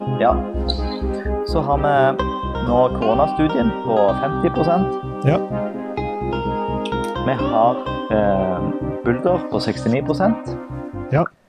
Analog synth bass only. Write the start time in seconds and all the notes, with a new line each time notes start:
0.07 C3
0.30 C2
0.54 C2
0.66 C2
0.78 C2
1.01 C2
1.25 C2
1.48 C2
1.72 C2
1.96 C3
2.19 C2
2.43 C2
2.55 C2
2.67 C2
2.90 C2
3.14 C2
3.38 C2
3.61 C2
3.85 C3
4.08 C2
4.32 C2
4.44 C2
4.55 C2
4.79 C2
5.03 C2
5.26 C2
5.50 C2
5.74 C3
5.97 C2
6.21 C2
6.33 C2
6.45 C2
6.68 C2
6.92 C2
7.15 C2
7.39 C2
7.63 C3
7.86 C2
8.10 C2
8.22 C2
8.33 C2
8.57 C2
8.81 C2
9.04 C2
9.28 C2
9.52 C2
9.75 C2
9.99 C2
10.11 C2
10.22 C2
10.46 C2
10.70 C2
10.93 G1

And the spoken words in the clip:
Ja. Så har vi nå koronastudien på 50% Ja. Vi har eh, Bulder på 69% ja.